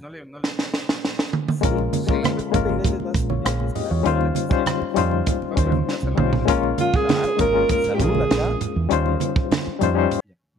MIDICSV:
0, 0, Header, 1, 6, 480
1, 0, Start_track
1, 0, Tempo, 606061
1, 1293, Time_signature, 4, 2, 24, 8
1, 8082, End_track
2, 0, Start_track
2, 0, Title_t, "Alto saxophone"
2, 0, Program_c, 0, 65
2, 5388, Note_on_c, 0, 65, 75
2, 5512, Note_on_c, 0, 68, 87
2, 5524, Note_off_c, 0, 65, 0
2, 5863, Note_off_c, 0, 68, 0
2, 5868, Note_on_c, 0, 70, 88
2, 6084, Note_off_c, 0, 70, 0
2, 6108, Note_on_c, 0, 70, 84
2, 6292, Note_on_c, 0, 67, 56
2, 6304, Note_off_c, 0, 70, 0
2, 6359, Note_on_c, 0, 68, 80
2, 6371, Note_off_c, 0, 67, 0
2, 6826, Note_off_c, 0, 68, 0
2, 8082, End_track
3, 0, Start_track
3, 0, Title_t, "Reed electric piano"
3, 0, Program_c, 1, 4
3, 1276, Note_on_c, 1, 56, 95
3, 1282, Note_on_c, 1, 58, 88
3, 1291, Note_on_c, 1, 61, 82
3, 1298, Note_on_c, 1, 65, 83
3, 1308, Note_on_c, 1, 70, 95
3, 1427, Control_c, 1, 64, 127
3, 1542, Note_off_c, 1, 56, 0
3, 1546, Note_off_c, 1, 58, 0
3, 1550, Note_off_c, 1, 61, 0
3, 1554, Note_off_c, 1, 65, 0
3, 1559, Note_off_c, 1, 70, 0
3, 1637, Note_on_c, 1, 56, 70
3, 1643, Note_on_c, 1, 58, 63
3, 1651, Note_on_c, 1, 61, 64
3, 1660, Note_on_c, 1, 65, 63
3, 1667, Note_on_c, 1, 70, 79
3, 1903, Note_off_c, 1, 56, 0
3, 1906, Note_off_c, 1, 58, 0
3, 1910, Note_off_c, 1, 61, 0
3, 1915, Note_off_c, 1, 65, 0
3, 1918, Note_off_c, 1, 70, 0
3, 1995, Note_on_c, 1, 56, 78
3, 2004, Note_on_c, 1, 58, 71
3, 2010, Note_on_c, 1, 61, 69
3, 2018, Note_on_c, 1, 65, 67
3, 2027, Note_on_c, 1, 70, 84
3, 2348, Note_off_c, 1, 56, 0
3, 2352, Note_off_c, 1, 58, 0
3, 2356, Note_off_c, 1, 61, 0
3, 2359, Note_off_c, 1, 65, 0
3, 2364, Note_off_c, 1, 70, 0
3, 2612, Note_on_c, 1, 73, 52
3, 2617, Note_on_c, 1, 65, 44
3, 2727, Note_off_c, 1, 73, 0
3, 2729, Note_off_c, 1, 65, 0
3, 2732, Note_on_c, 1, 77, 60
3, 2735, Note_on_c, 1, 68, 55
3, 2961, Note_off_c, 1, 77, 0
3, 2962, Note_off_c, 1, 68, 0
3, 2973, Note_on_c, 1, 75, 62
3, 2979, Note_on_c, 1, 67, 51
3, 3087, Note_off_c, 1, 75, 0
3, 3090, Note_off_c, 1, 67, 0
3, 3094, Note_on_c, 1, 73, 59
3, 3097, Note_on_c, 1, 65, 47
3, 3194, Note_on_c, 1, 55, 92
3, 3200, Note_on_c, 1, 61, 85
3, 3207, Note_off_c, 1, 65, 0
3, 3209, Note_on_c, 1, 63, 83
3, 3217, Note_on_c, 1, 65, 93
3, 3225, Control_c, 1, 64, 0
3, 3226, Note_on_c, 1, 72, 106
3, 3322, Note_off_c, 1, 73, 0
3, 3361, Control_c, 1, 64, 127
3, 3462, Note_off_c, 1, 55, 0
3, 3465, Note_off_c, 1, 61, 0
3, 3469, Note_off_c, 1, 63, 0
3, 3473, Note_off_c, 1, 65, 0
3, 3478, Note_off_c, 1, 72, 0
3, 3556, Note_on_c, 1, 55, 72
3, 3564, Note_on_c, 1, 61, 67
3, 3571, Note_on_c, 1, 63, 61
3, 3580, Note_on_c, 1, 65, 64
3, 3586, Note_on_c, 1, 72, 80
3, 3823, Note_off_c, 1, 55, 0
3, 3827, Note_off_c, 1, 61, 0
3, 3830, Note_off_c, 1, 63, 0
3, 3835, Note_off_c, 1, 65, 0
3, 3838, Note_off_c, 1, 72, 0
3, 3912, Note_on_c, 1, 55, 77
3, 3921, Note_on_c, 1, 61, 69
3, 3930, Note_on_c, 1, 63, 78
3, 3936, Note_on_c, 1, 65, 75
3, 3944, Note_on_c, 1, 72, 90
3, 4267, Note_off_c, 1, 55, 0
3, 4271, Note_off_c, 1, 61, 0
3, 4276, Note_off_c, 1, 63, 0
3, 4279, Note_off_c, 1, 65, 0
3, 4283, Note_off_c, 1, 72, 0
3, 4393, Note_on_c, 1, 55, 59
3, 4401, Note_on_c, 1, 61, 61
3, 4410, Note_on_c, 1, 63, 61
3, 4418, Note_on_c, 1, 65, 58
3, 4426, Note_on_c, 1, 72, 66
3, 4747, Note_off_c, 1, 55, 0
3, 4751, Note_off_c, 1, 61, 0
3, 4756, Note_off_c, 1, 63, 0
3, 4760, Note_off_c, 1, 65, 0
3, 4764, Note_off_c, 1, 72, 0
3, 4874, Note_on_c, 1, 55, 66
3, 4883, Note_on_c, 1, 61, 65
3, 4890, Note_on_c, 1, 63, 64
3, 4898, Note_on_c, 1, 65, 68
3, 4907, Note_on_c, 1, 72, 78
3, 5056, Note_off_c, 1, 55, 0
3, 5060, Note_off_c, 1, 61, 0
3, 5064, Note_off_c, 1, 63, 0
3, 5068, Note_off_c, 1, 65, 0
3, 5072, Note_off_c, 1, 72, 0
3, 5113, Note_on_c, 1, 56, 98
3, 5121, Note_on_c, 1, 58, 91
3, 5129, Note_on_c, 1, 61, 95
3, 5137, Note_on_c, 1, 65, 89
3, 5143, Control_c, 1, 64, 0
3, 5144, Note_on_c, 1, 70, 111
3, 5293, Control_c, 1, 64, 127
3, 5639, Note_off_c, 1, 56, 0
3, 5643, Note_off_c, 1, 58, 0
3, 5648, Note_off_c, 1, 61, 0
3, 5651, Note_off_c, 1, 65, 0
3, 5655, Note_off_c, 1, 70, 0
3, 5835, Note_on_c, 1, 56, 69
3, 5844, Note_on_c, 1, 58, 65
3, 5850, Note_on_c, 1, 61, 67
3, 5860, Note_on_c, 1, 65, 63
3, 5867, Note_on_c, 1, 70, 81
3, 5930, Note_off_c, 1, 56, 0
3, 5935, Note_off_c, 1, 58, 0
3, 5938, Note_off_c, 1, 61, 0
3, 5943, Note_off_c, 1, 65, 0
3, 5946, Note_off_c, 1, 70, 0
3, 5957, Note_on_c, 1, 56, 64
3, 5964, Note_on_c, 1, 58, 62
3, 5971, Note_on_c, 1, 61, 61
3, 5979, Note_on_c, 1, 65, 62
3, 5987, Note_on_c, 1, 70, 71
3, 6223, Note_off_c, 1, 56, 0
3, 6227, Note_off_c, 1, 58, 0
3, 6230, Note_off_c, 1, 61, 0
3, 6234, Note_off_c, 1, 65, 0
3, 6238, Note_off_c, 1, 70, 0
3, 6318, Note_on_c, 1, 56, 61
3, 6324, Note_on_c, 1, 58, 47
3, 6334, Note_on_c, 1, 61, 52
3, 6341, Note_on_c, 1, 65, 47
3, 6349, Note_on_c, 1, 70, 61
3, 6842, Note_off_c, 1, 56, 0
3, 6845, Note_off_c, 1, 58, 0
3, 6850, Note_off_c, 1, 61, 0
3, 6853, Note_off_c, 1, 65, 0
3, 6857, Note_off_c, 1, 70, 0
3, 7039, Note_on_c, 1, 55, 97
3, 7046, Note_on_c, 1, 61, 86
3, 7054, Note_on_c, 1, 63, 90
3, 7063, Note_on_c, 1, 65, 83
3, 7065, Control_c, 1, 64, 0
3, 7070, Note_on_c, 1, 72, 108
3, 7195, Control_c, 1, 64, 127
3, 7562, Note_off_c, 1, 55, 0
3, 7566, Note_off_c, 1, 61, 0
3, 7570, Note_off_c, 1, 63, 0
3, 7574, Note_off_c, 1, 65, 0
3, 7578, Note_off_c, 1, 72, 0
3, 7756, Note_on_c, 1, 55, 86
3, 7765, Note_on_c, 1, 61, 77
3, 7770, Note_on_c, 1, 63, 82
3, 7781, Note_on_c, 1, 65, 76
3, 7787, Note_on_c, 1, 72, 87
3, 7851, Note_off_c, 1, 55, 0
3, 7855, Note_off_c, 1, 61, 0
3, 7858, Note_off_c, 1, 63, 0
3, 7863, Note_off_c, 1, 65, 0
3, 7866, Note_off_c, 1, 72, 0
3, 7876, Note_on_c, 1, 55, 78
3, 7883, Note_on_c, 1, 61, 77
3, 7892, Note_on_c, 1, 63, 75
3, 7900, Note_on_c, 1, 65, 74
3, 7908, Note_on_c, 1, 72, 83
3, 8082, Note_off_c, 1, 55, 0
3, 8082, Note_off_c, 1, 61, 0
3, 8082, Note_off_c, 1, 63, 0
3, 8082, Note_off_c, 1, 65, 0
3, 8082, Note_off_c, 1, 72, 0
3, 8082, End_track
4, 0, Start_track
4, 0, Title_t, "Fingered electric bass"
4, 0, Program_c, 2, 33
4, 1295, Note_on_c, 2, 34, 90
4, 1482, Note_off_c, 2, 34, 0
4, 2012, Note_on_c, 2, 32, 73
4, 2200, Note_off_c, 2, 32, 0
4, 2491, Note_on_c, 2, 34, 81
4, 2680, Note_off_c, 2, 34, 0
4, 2735, Note_on_c, 2, 34, 82
4, 2922, Note_off_c, 2, 34, 0
4, 3097, Note_on_c, 2, 40, 67
4, 3189, Note_off_c, 2, 40, 0
4, 3215, Note_on_c, 2, 39, 98
4, 3402, Note_off_c, 2, 39, 0
4, 3933, Note_on_c, 2, 41, 65
4, 4121, Note_off_c, 2, 41, 0
4, 4412, Note_on_c, 2, 39, 80
4, 4600, Note_off_c, 2, 39, 0
4, 4773, Note_on_c, 2, 36, 73
4, 4867, Note_off_c, 2, 36, 0
4, 4892, Note_on_c, 2, 35, 78
4, 5080, Note_off_c, 2, 35, 0
4, 5135, Note_on_c, 2, 34, 86
4, 5322, Note_off_c, 2, 34, 0
4, 5854, Note_on_c, 2, 32, 71
4, 6041, Note_off_c, 2, 32, 0
4, 6332, Note_on_c, 2, 34, 71
4, 6520, Note_off_c, 2, 34, 0
4, 6580, Note_on_c, 2, 34, 78
4, 6765, Note_off_c, 2, 34, 0
4, 6938, Note_on_c, 2, 40, 78
4, 7030, Note_off_c, 2, 40, 0
4, 7057, Note_on_c, 2, 39, 84
4, 7243, Note_off_c, 2, 39, 0
4, 7773, Note_on_c, 2, 41, 72
4, 7961, Note_off_c, 2, 41, 0
4, 8082, End_track
5, 0, Start_track
5, 0, Title_t, "Muted fingered electric bass strokes"
5, 1892, Note_on_c, 9, 29, 43
5, 1971, Note_off_c, 9, 29, 0
5, 2375, Note_on_c, 9, 29, 39
5, 2454, Note_off_c, 9, 29, 0
5, 3813, Note_on_c, 9, 29, 44
5, 3893, Note_off_c, 9, 29, 0
5, 4294, Note_on_c, 9, 29, 39
5, 4373, Note_off_c, 9, 29, 0
5, 5731, Note_on_c, 9, 29, 41
5, 5811, Note_off_c, 9, 29, 0
5, 6217, Note_on_c, 9, 29, 38
5, 6297, Note_off_c, 9, 29, 0
5, 7658, Note_on_c, 9, 29, 42
5, 7737, Note_off_c, 9, 29, 0
5, 8082, End_track
6, 0, Start_track
6, 0, Title_t, "Drums"
6, 347, Note_on_c, 9, 38, 61
6, 426, Note_off_c, 9, 38, 0
6, 466, Note_on_c, 9, 38, 65
6, 545, Note_off_c, 9, 38, 0
6, 583, Note_on_c, 9, 38, 64
6, 662, Note_off_c, 9, 38, 0
6, 706, Note_on_c, 9, 38, 86
6, 785, Note_off_c, 9, 38, 0
6, 828, Note_on_c, 9, 38, 75
6, 907, Note_off_c, 9, 38, 0
6, 943, Note_on_c, 9, 38, 82
6, 1022, Note_off_c, 9, 38, 0
6, 1055, Note_on_c, 9, 45, 82
6, 1135, Note_off_c, 9, 45, 0
6, 1176, Note_on_c, 9, 45, 90
6, 1255, Note_off_c, 9, 45, 0
6, 1293, Note_on_c, 9, 42, 84
6, 1294, Note_on_c, 9, 36, 93
6, 1296, Note_on_c, 9, 62, 25
6, 1372, Note_off_c, 9, 42, 0
6, 1373, Note_off_c, 9, 36, 0
6, 1375, Note_off_c, 9, 62, 0
6, 1413, Note_on_c, 9, 62, 30
6, 1492, Note_off_c, 9, 62, 0
6, 1527, Note_on_c, 9, 63, 74
6, 1531, Note_on_c, 9, 42, 68
6, 1607, Note_off_c, 9, 63, 0
6, 1610, Note_off_c, 9, 42, 0
6, 1651, Note_on_c, 9, 36, 83
6, 1731, Note_off_c, 9, 36, 0
6, 1775, Note_on_c, 9, 62, 32
6, 1775, Note_on_c, 9, 63, 73
6, 1777, Note_on_c, 9, 42, 58
6, 1785, Note_on_c, 9, 37, 102
6, 1855, Note_off_c, 9, 62, 0
6, 1855, Note_off_c, 9, 63, 0
6, 1856, Note_off_c, 9, 42, 0
6, 1864, Note_off_c, 9, 37, 0
6, 1891, Note_on_c, 9, 42, 41
6, 1970, Note_off_c, 9, 42, 0
6, 2011, Note_on_c, 9, 42, 70
6, 2012, Note_on_c, 9, 36, 74
6, 2012, Note_on_c, 9, 64, 63
6, 2091, Note_off_c, 9, 36, 0
6, 2091, Note_off_c, 9, 42, 0
6, 2091, Note_off_c, 9, 64, 0
6, 2133, Note_on_c, 9, 63, 50
6, 2212, Note_off_c, 9, 63, 0
6, 2252, Note_on_c, 9, 64, 63
6, 2253, Note_on_c, 9, 36, 78
6, 2256, Note_on_c, 9, 42, 73
6, 2331, Note_off_c, 9, 64, 0
6, 2332, Note_off_c, 9, 36, 0
6, 2335, Note_off_c, 9, 42, 0
6, 2373, Note_on_c, 9, 62, 32
6, 2453, Note_off_c, 9, 62, 0
6, 2490, Note_on_c, 9, 36, 78
6, 2498, Note_on_c, 9, 42, 61
6, 2569, Note_off_c, 9, 36, 0
6, 2577, Note_off_c, 9, 42, 0
6, 2612, Note_on_c, 9, 63, 68
6, 2691, Note_off_c, 9, 63, 0
6, 2737, Note_on_c, 9, 42, 76
6, 2741, Note_on_c, 9, 37, 92
6, 2817, Note_off_c, 9, 42, 0
6, 2821, Note_off_c, 9, 37, 0
6, 2850, Note_on_c, 9, 62, 30
6, 2930, Note_off_c, 9, 62, 0
6, 2974, Note_on_c, 9, 46, 49
6, 2976, Note_on_c, 9, 64, 59
6, 3053, Note_off_c, 9, 46, 0
6, 3055, Note_off_c, 9, 64, 0
6, 3212, Note_on_c, 9, 42, 79
6, 3292, Note_off_c, 9, 42, 0
6, 3332, Note_on_c, 9, 62, 33
6, 3411, Note_off_c, 9, 62, 0
6, 3445, Note_on_c, 9, 63, 67
6, 3452, Note_on_c, 9, 42, 68
6, 3525, Note_off_c, 9, 63, 0
6, 3531, Note_off_c, 9, 42, 0
6, 3571, Note_on_c, 9, 36, 93
6, 3650, Note_off_c, 9, 36, 0
6, 3692, Note_on_c, 9, 42, 61
6, 3692, Note_on_c, 9, 62, 33
6, 3692, Note_on_c, 9, 63, 69
6, 3700, Note_on_c, 9, 37, 101
6, 3771, Note_off_c, 9, 62, 0
6, 3771, Note_off_c, 9, 63, 0
6, 3772, Note_off_c, 9, 42, 0
6, 3780, Note_off_c, 9, 37, 0
6, 3815, Note_on_c, 9, 62, 25
6, 3894, Note_off_c, 9, 62, 0
6, 3930, Note_on_c, 9, 42, 69
6, 3932, Note_on_c, 9, 64, 62
6, 4009, Note_off_c, 9, 42, 0
6, 4011, Note_off_c, 9, 64, 0
6, 4049, Note_on_c, 9, 63, 51
6, 4129, Note_off_c, 9, 63, 0
6, 4169, Note_on_c, 9, 42, 72
6, 4170, Note_on_c, 9, 62, 26
6, 4170, Note_on_c, 9, 64, 61
6, 4173, Note_on_c, 9, 36, 80
6, 4248, Note_off_c, 9, 42, 0
6, 4249, Note_off_c, 9, 62, 0
6, 4249, Note_off_c, 9, 64, 0
6, 4252, Note_off_c, 9, 36, 0
6, 4293, Note_on_c, 9, 62, 31
6, 4372, Note_off_c, 9, 62, 0
6, 4411, Note_on_c, 9, 36, 77
6, 4414, Note_on_c, 9, 42, 62
6, 4491, Note_off_c, 9, 36, 0
6, 4494, Note_off_c, 9, 42, 0
6, 4530, Note_on_c, 9, 63, 70
6, 4610, Note_off_c, 9, 63, 0
6, 4662, Note_on_c, 9, 38, 45
6, 4741, Note_off_c, 9, 38, 0
6, 4769, Note_on_c, 9, 62, 29
6, 4848, Note_off_c, 9, 62, 0
6, 4891, Note_on_c, 9, 45, 84
6, 4899, Note_on_c, 9, 64, 58
6, 4971, Note_off_c, 9, 45, 0
6, 4978, Note_off_c, 9, 64, 0
6, 5012, Note_on_c, 9, 43, 75
6, 5091, Note_off_c, 9, 43, 0
6, 5134, Note_on_c, 9, 42, 79
6, 5135, Note_on_c, 9, 36, 91
6, 5213, Note_off_c, 9, 42, 0
6, 5214, Note_off_c, 9, 36, 0
6, 5253, Note_on_c, 9, 62, 31
6, 5332, Note_off_c, 9, 62, 0
6, 5369, Note_on_c, 9, 63, 75
6, 5371, Note_on_c, 9, 42, 67
6, 5449, Note_off_c, 9, 63, 0
6, 5450, Note_off_c, 9, 42, 0
6, 5494, Note_on_c, 9, 36, 94
6, 5573, Note_off_c, 9, 36, 0
6, 5615, Note_on_c, 9, 42, 60
6, 5616, Note_on_c, 9, 62, 35
6, 5616, Note_on_c, 9, 63, 75
6, 5623, Note_on_c, 9, 38, 98
6, 5694, Note_off_c, 9, 42, 0
6, 5696, Note_off_c, 9, 62, 0
6, 5696, Note_off_c, 9, 63, 0
6, 5702, Note_off_c, 9, 38, 0
6, 5730, Note_on_c, 9, 42, 46
6, 5809, Note_off_c, 9, 42, 0
6, 5851, Note_on_c, 9, 64, 64
6, 5852, Note_on_c, 9, 42, 62
6, 5854, Note_on_c, 9, 36, 82
6, 5930, Note_off_c, 9, 64, 0
6, 5931, Note_off_c, 9, 42, 0
6, 5934, Note_off_c, 9, 36, 0
6, 6091, Note_on_c, 9, 64, 64
6, 6092, Note_on_c, 9, 42, 75
6, 6094, Note_on_c, 9, 36, 77
6, 6170, Note_off_c, 9, 64, 0
6, 6171, Note_off_c, 9, 42, 0
6, 6173, Note_off_c, 9, 36, 0
6, 6209, Note_on_c, 9, 42, 42
6, 6217, Note_on_c, 9, 62, 29
6, 6288, Note_off_c, 9, 42, 0
6, 6296, Note_off_c, 9, 62, 0
6, 6332, Note_on_c, 9, 36, 73
6, 6335, Note_on_c, 9, 42, 63
6, 6411, Note_off_c, 9, 36, 0
6, 6415, Note_off_c, 9, 42, 0
6, 6453, Note_on_c, 9, 63, 65
6, 6532, Note_off_c, 9, 63, 0
6, 6578, Note_on_c, 9, 62, 29
6, 6579, Note_on_c, 9, 42, 68
6, 6583, Note_on_c, 9, 38, 90
6, 6657, Note_off_c, 9, 62, 0
6, 6658, Note_off_c, 9, 42, 0
6, 6662, Note_off_c, 9, 38, 0
6, 6693, Note_on_c, 9, 62, 29
6, 6772, Note_off_c, 9, 62, 0
6, 6818, Note_on_c, 9, 42, 70
6, 6818, Note_on_c, 9, 64, 65
6, 6897, Note_off_c, 9, 42, 0
6, 6897, Note_off_c, 9, 64, 0
6, 7054, Note_on_c, 9, 42, 80
6, 7055, Note_on_c, 9, 62, 26
6, 7133, Note_off_c, 9, 42, 0
6, 7134, Note_off_c, 9, 62, 0
6, 7173, Note_on_c, 9, 62, 30
6, 7252, Note_off_c, 9, 62, 0
6, 7287, Note_on_c, 9, 63, 69
6, 7293, Note_on_c, 9, 42, 71
6, 7367, Note_off_c, 9, 63, 0
6, 7373, Note_off_c, 9, 42, 0
6, 7413, Note_on_c, 9, 36, 97
6, 7493, Note_off_c, 9, 36, 0
6, 7535, Note_on_c, 9, 42, 58
6, 7536, Note_on_c, 9, 63, 71
6, 7543, Note_on_c, 9, 38, 101
6, 7615, Note_off_c, 9, 42, 0
6, 7615, Note_off_c, 9, 63, 0
6, 7622, Note_off_c, 9, 38, 0
6, 7770, Note_on_c, 9, 64, 65
6, 7772, Note_on_c, 9, 42, 61
6, 7849, Note_off_c, 9, 64, 0
6, 7851, Note_off_c, 9, 42, 0
6, 8009, Note_on_c, 9, 62, 27
6, 8009, Note_on_c, 9, 64, 58
6, 8011, Note_on_c, 9, 42, 69
6, 8082, Note_off_c, 9, 42, 0
6, 8082, Note_off_c, 9, 62, 0
6, 8082, Note_off_c, 9, 64, 0
6, 8082, End_track
0, 0, End_of_file